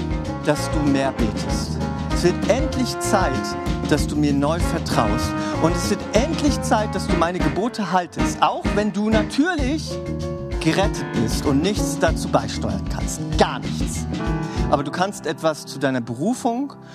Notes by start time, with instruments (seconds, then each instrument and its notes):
Already playing: fingered electric bass D#2, baritone saxophone D#3, clean electric guitar F3, reed electric piano C#4 F4 G4 A#4, tenor saxophone D#4, trombone D#4
0.10 clean electric guitar C#4 F4 C5, kick, snare, claves, shekere
0.24 fingered electric bass C#2, baritone saxophone C#3, clean electric guitar D#3, tenor saxophone C#4, trombone C#4, closed hi-hat, shekere
0.41 snare, shekere
0.54 fingered electric bass A#1, baritone saxophone C#3, clean electric guitar F3 C#4 F4 C5, trombone C#4, tenor saxophone C#4, reed electric piano G4 C5, muted clean electric guitar stroke, open hi-hat, claves, shekere
0.72 reed electric piano C#4 F4 G4 C5, kick, shekere
0.87 clean electric guitar D#3, closed hi-hat, high conga, shekere
1.02 baritone saxophone D#3, clean electric guitar C#4 F4 C5, tenor saxophone D#4, trombone D#4, closed hi-hat, low conga, shekere
1.15 fingered electric bass D#2, baritone saxophone C3, clean electric guitar D#3, trombone C4, tenor saxophone C4, kick, closed hi-hat, claves, shekere
1.19 snare, high conga
1.35 clean electric guitar C#3 C#4 F4 C5, snare, closed hi-hat, shekere
1.47 fingered electric bass D#2, baritone saxophone C#3, clean electric guitar D#3, tenor saxophone C#4, trombone C#4, kick, closed hi-hat, high conga, claves, shekere
1.65 fingered electric bass D#2, shekere
1.79 clean electric guitar A#2, baritone saxophone C#3, trombone C#4, tenor saxophone C#4, closed hi-hat, high conga, shekere
1.96 fingered electric bass D#2, snare, low conga, shekere
2.09 fingered electric bass D#2, baritone saxophone D#3, clean electric guitar G3 C#4 F4 C5, reed electric piano C#4 F4 G4 C5, tenor saxophone D#4, trombone D#4, muted clean electric guitar stroke, kick, closed hi-hat, low conga, claves, shekere
2.25 baritone saxophone D#3, tenor saxophone D#4, trombone D#4, snare, closed hi-hat, shekere
2.29 high conga
2.42 fingered electric bass D#2, clean electric guitar F3, reed electric piano C#4 F4 G4 C5, snare, closed hi-hat, high conga, shekere
2.56 baritone saxophone C3, tenor saxophone C4, trombone C4, clean electric guitar F4 C5, kick, snare, claves, shekere
2.60 clean electric guitar C#4
2.71 fingered electric bass C#2, clean electric guitar D#3, baritone saxophone F3, tenor saxophone F4, trombone F4, closed hi-hat, shekere
2.88 snare, closed hi-hat, shekere
3.03 fingered electric bass A#1, clean electric guitar F3 G3 C#4 F4 C5, reed electric piano G4, open hi-hat, claves, shekere
3.07 reed electric piano A#4
3.19 reed electric piano C#4, kick, snare, closed hi-hat, shekere
3.23 reed electric piano F4 G4 C5
3.34 clean electric guitar D#3, closed hi-hat, high conga, shekere
3.50 clean electric guitar C#4 F4 C5, low conga, shekere
3.66 fingered electric bass D#2, clean electric guitar D#3, kick, snare, closed hi-hat, high conga, claves, shekere
3.82 clean electric guitar C#3 C#4 F4 C5, snare, closed hi-hat, shekere
3.96 fingered electric bass D#2, clean electric guitar D#3, kick, snare, closed hi-hat, high conga, claves, shekere
4.13 fingered electric bass D#2, closed hi-hat, shekere
4.26 clean electric guitar C3, closed hi-hat, high conga, shekere
4.43 fingered electric bass D#2, snare, shekere
4.57 fingered electric bass D#2, clean electric guitar C#3 G3 C#4 F4 C5, reed electric piano C#4 F4 G4 A#4, kick, closed hi-hat, low conga, claves, shekere
4.62 baritone saxophone C#3, trombone C#4, tenor saxophone C#4
4.75 snare, closed hi-hat, shekere
4.91 fingered electric bass D#2, baritone saxophone D#3, clean electric guitar F3, reed electric piano C#4 F4 G4 C5, tenor saxophone D#4, trombone D#4, snare, closed hi-hat, high conga, shekere
5.07 clean electric guitar C#4 F4 C5, kick, snare, claves, shekere
5.22 fingered electric bass C#2, clean electric guitar D#3, closed hi-hat, shekere
5.38 snare, high conga, shekere
5.52 fingered electric bass A#1, baritone saxophone C#3, clean electric guitar F3 G3 C#4 F4 C5, tenor saxophone C#4, trombone C#4, reed electric piano G4 C#5, open hi-hat, claves, shekere
5.70 reed electric piano C#4 F4 G4 C5, kick, snare, shekere
5.84 clean electric guitar D#3, closed hi-hat, high conga, shekere
5.99 clean electric guitar C#4 F4 C5, tenor saxophone C#4, trombone C#4, snare, closed hi-hat, low conga, shekere
6.05 baritone saxophone C#3
6.15 fingered electric bass D#2, clean electric guitar D#3, baritone saxophone D#3, trombone D#4, tenor saxophone D#4, kick, snare, closed hi-hat, high conga, claves, shekere
6.31 clean electric guitar C#3 C#4 F4 C5, snare, closed hi-hat, shekere
6.46 fingered electric bass D#2, baritone saxophone C3, clean electric guitar D#3, trombone C4, kick, snare, closed hi-hat, high conga, claves, shekere
6.50 tenor saxophone C4
6.63 fingered electric bass D#2, shekere
6.77 clean electric guitar C#3, baritone saxophone C#3, trombone C#4, tenor saxophone C#4, closed hi-hat, shekere
6.94 fingered electric bass D#2, low conga, shekere
7.08 fingered electric bass D#2, clean electric guitar C#3 D#3 G3 C#4 D#4 G4, baritone saxophone D#3, reed electric piano D#4 G4 A#4, trombone D#4, kick, snare, high conga, claves, shekere
7.13 tenor saxophone D#4
7.39 fingered electric bass D#2, clean electric guitar C#3 D#3 G3 C#4 D#4 G4, baritone saxophone D#3, trombone D#4, reed electric piano D#4 G4 A#4, kick, snare, high conga, claves, shekere
7.43 tenor saxophone D#4
8.18 fingered electric bass D#2, clean electric guitar C#3 D#3 G3 C#4 D#4 G4, baritone saxophone D#3, reed electric piano D#4 G4 A#4, trombone D#4, kick, snare, high conga, claves, shekere
8.22 tenor saxophone D#4
8.64 fingered electric bass D#2, clean electric guitar C#3 D#3 G3 C#4 D#4 G4, baritone saxophone D#3, reed electric piano D#4 G4 A#4, trombone D#4, tenor saxophone D#4, kick, snare, high conga, claves, shekere
9.12 fingered electric bass D#2, clean electric guitar C#3 D#3 G3 C#4 D#4 G4, baritone saxophone D#3, reed electric piano D#4 G4 A#4, tenor saxophone D#4, trombone D#4, kick, snare, high conga, claves, shekere
9.58 fingered electric bass D#2, reed electric piano C3 C#3 F3 G3, clean electric guitar F3, kick, closed hi-hat, claves, shekere
9.76 shekere
9.87 reed electric piano F4 C5, closed hi-hat, shekere
9.91 reed electric piano C#5, snare
10.06 fingered electric bass D#2, clean electric guitar D#3, closed hi-hat, claves, shekere
10.20 reed electric piano F4 C#5, closed hi-hat, shekere
10.37 fingered electric bass C#2, shekere
10.51 clean electric guitar C#3, reed electric piano F4 A#4, kick, open hi-hat, claves, shekere
10.68 fingered electric bass D#3, closed hi-hat, shekere
10.82 reed electric piano C#3 F3 G3 C4 F4 A#4, clean electric guitar D#3, kick, closed hi-hat, shekere
10.99 clean electric guitar C3, shekere
11.14 fingered electric bass D#2, clean electric guitar C#3, reed electric piano C#4 F#4, snare, closed hi-hat, claves, shekere
11.30 clean electric guitar F3, kick, snare, shekere
11.44 fingered electric bass D#2, reed electric piano C#4 F#4, closed hi-hat, claves, shekere
11.60 clean electric guitar F3, snare, shekere
11.75 fingered electric bass D#3, clean electric guitar F3, reed electric piano F3 C#4, kick, closed hi-hat, shekere
11.93 snare, closed hi-hat, shekere
12.07 fingered electric bass D#2, clean electric guitar F3, kick, closed hi-hat, claves, shekere
12.24 snare, shekere
12.37 snare, closed hi-hat, shekere
12.54 fingered electric bass D#2, clean electric guitar D#3, closed hi-hat, claves, shekere
12.69 closed hi-hat, shekere
12.85 fingered electric bass C#2, kick, shekere
13.00 clean electric guitar C#3, reed electric piano C#3 F3 G3 C4, kick, snare, open hi-hat, claves, shekere
13.17 fingered electric bass D#3, shekere
13.31 clean electric guitar D#3, kick, closed hi-hat, shekere
13.48 clean electric guitar C3, shekere
13.62 fingered electric bass D#2, clean electric guitar C#3, snare, closed hi-hat, claves, shekere
13.79 clean electric guitar F3, kick, snare, shekere
13.93 fingered electric bass D#2, snare, closed hi-hat, claves, shekere
14.09 clean electric guitar D#3, snare, shekere
14.24 fingered electric bass D#3, clean electric guitar F3, kick, closed hi-hat, shekere
14.41 closed hi-hat, shekere
14.56 fingered electric bass D#2, reed electric piano C3 C#3 F3 G3, clean electric guitar F3, kick, closed hi-hat, claves, shekere
14.73 shekere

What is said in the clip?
dass du mehr betest. Es wird endlich Zeit, dass du mir neu vertraust. Und es wird endlich Zeit, dass du meine Gebote haltest, auch wenn du natürlich gerettet bist und nichts dazu beisteuern kannst. Gar nichts. Aber du kannst etwas zu deiner Berufung